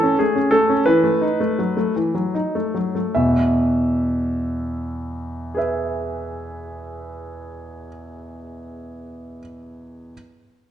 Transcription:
Already playing: A4
0.03 C#4
0.19 A3 G#4
0.36 C#4
0.51 A3 A4
0.69 C#4
0.86 E3 B4
1.03 A3
1.21 D#4
1.40 A3
1.59 F#3
1.77 A3
1.96 E3
2.14 F#3
2.34 D#4
2.55 A3
2.74 F#3
2.95 A3
3.15 E2 B2 E5
5.55 G#4 B4 E5

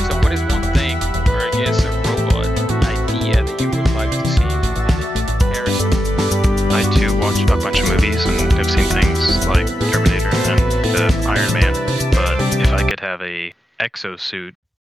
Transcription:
Already playing: F#4 G4 E5 F#5 B5
0.11 E1 E3, closed hi-hat
0.23 E2 E3 E4, kick, closed hi-hat
0.36 closed hi-hat
0.49 E1 G3, kick, closed hi-hat
0.62 E1 E3, closed hi-hat
0.75 E2 E3, kick, snare, closed hi-hat
0.89 closed hi-hat
1.01 E1 G3, closed hi-hat
1.14 E1 E3, closed hi-hat
1.26 A1 E3 C4 A4 B4, kick, closed hi-hat
1.40 closed hi-hat
1.52 A2 B3, closed hi-hat
1.66 A2 E3 A4, closed hi-hat
1.79 A1 E3, kick, snare, closed hi-hat
1.92 closed hi-hat
2.04 A2 B3 G4, snare, closed hi-hat
2.17 A2 E3, closed hi-hat
2.30 A1 E3 A4, kick, closed hi-hat
2.43 closed hi-hat
2.56 A2 B3, closed hi-hat
2.69 A2 E3 F#4, closed hi-hat
2.82 A1 E3, kick, snare, closed hi-hat
2.96 closed hi-hat
3.08 A2 B3 E4, closed hi-hat
3.21 A2 E3, closed hi-hat
3.33 C2 E3 G4 D5 C6, kick, closed hi-hat
3.47 closed hi-hat
3.59 C3 C4, closed hi-hat
3.73 C3 E3 E4, closed hi-hat
3.86 C2 E3, kick, snare, closed hi-hat
3.99 closed hi-hat
4.11 C3 C4, closed hi-hat
4.24 C3 E3, closed hi-hat
4.37 D2 E3 F#4 E5 A5, kick, closed hi-hat
4.50 closed hi-hat
4.63 A1 A3, kick, closed hi-hat
4.76 A1 E3, closed hi-hat
4.89 D2 E3, kick, snare, closed hi-hat
5.01 closed hi-hat
5.15 A1 A3, closed hi-hat
5.28 A1 E3, closed hi-hat
5.40 G1 G3 B4 D5 B5, kick, closed hi-hat, cabasa
5.54 closed hi-hat, cabasa
5.66 G2 G3 B3 D4 G4, open hi-hat
5.79 G2 G3 A4, closed hi-hat, cabasa
5.92 G1 G3, kick, snare, closed hi-hat, cabasa
6.05 closed hi-hat, cabasa
6.18 G2 G3 B3 D4 A4, snare, open hi-hat
6.31 G2 G3 G4, closed hi-hat, cabasa
6.44 G1 G3 G4, kick, closed hi-hat, cabasa
6.57 closed hi-hat, cabasa
6.70 G2 G3 B3 D4 G4, open hi-hat
6.83 G2 G3 F#4, closed hi-hat, cabasa
6.96 G1 G3 G4, kick, snare, closed hi-hat, cabasa
7.08 closed hi-hat, cabasa
7.22 G2 G3 B3 D4 E4 F#4, open hi-hat
7.35 G2 G3, closed hi-hat, cabasa
7.48 E2 E3 B4 E5 F#5, kick, closed hi-hat, cabasa
7.60 closed hi-hat, cabasa
7.73 E1 G3 B3 E4 F#4, open hi-hat
7.86 E1 E3 A4, closed hi-hat, cabasa
7.99 E2 E3, kick, snare, closed hi-hat, cabasa
8.12 closed hi-hat, cabasa
8.25 E1 G3 B3 E4 G4, open hi-hat
8.38 E1 E3 G4, closed hi-hat, cabasa
8.50 E2 E3 G4, kick, closed hi-hat, cabasa
8.64 closed hi-hat, cabasa
8.77 E1 G3 B3 E4 F#4, kick, open hi-hat
8.90 E1 E3 F#4, closed hi-hat, cabasa
9.02 E2 E3 G4, kick, snare, closed hi-hat, cabasa
9.15 closed hi-hat, cabasa
9.28 E1 A2 G3 A3 B3 C4 E4, open hi-hat
9.41 E1 E3, closed hi-hat, cabasa
9.55 A1 E3 A4 A5, kick, closed hi-hat, cabasa
9.67 closed hi-hat, cabasa
9.80 A2 A3 B3 C4 E4 A4, open hi-hat
9.93 A2 E3, closed hi-hat, cabasa
10.06 A1 E3, kick, snare, closed hi-hat, cabasa
10.19 closed hi-hat, cabasa
10.31 A2 A3 B3 C4 F#4 C5, snare, open hi-hat
10.44 A2 E3, closed hi-hat, cabasa
10.58 A1 E3 B4, kick, closed hi-hat, cabasa
10.70 closed hi-hat, cabasa
10.84 A2 A3 B3 C4 E4 A4, open hi-hat
10.97 A2 E3, closed hi-hat, cabasa
11.09 A1 E3 E4, kick, snare, closed hi-hat, cabasa
11.22 closed hi-hat, cabasa
11.35 A2 C3 G3 B3 C4 D4 E4, open hi-hat
11.48 A2 E3, closed hi-hat, cabasa
11.61 C2 E3 G3 B4 D6, kick, closed hi-hat, cabasa
11.74 closed hi-hat, cabasa
11.87 C3 G3 C4 D4 E4, open hi-hat
12.00 C3 E3, closed hi-hat, cabasa
12.12 C2 E3 C5, kick, snare, closed hi-hat, cabasa
12.26 closed hi-hat, cabasa
12.39 C3 G3 C4 D4 G4, open hi-hat
12.52 C3 E3, closed hi-hat, cabasa
12.65 C2 E3, kick, closed hi-hat, cabasa
12.78 closed hi-hat, cabasa

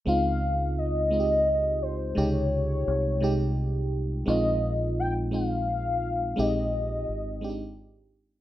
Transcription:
0.06 C#2 G#3 C4 D#4 F4 F5
0.78 D#5
1.10 G#3 C4 D#4 F4
1.20 G4
1.82 C5
2.15 C#2 C3 G#3 D#4 G4 C#5
2.88 C2
3.20 C3 G#3 D#4 G4
4.26 A#1 G#3 C4 D#4 F4 D#5
4.99 G5
5.31 G#3 C4 D#4 F4 F5
6.36 A#1 G#3 C4 D#4 G4 D#5
7.09 G#1
7.41 G#3 C4 D4 G4
7.50 D#4

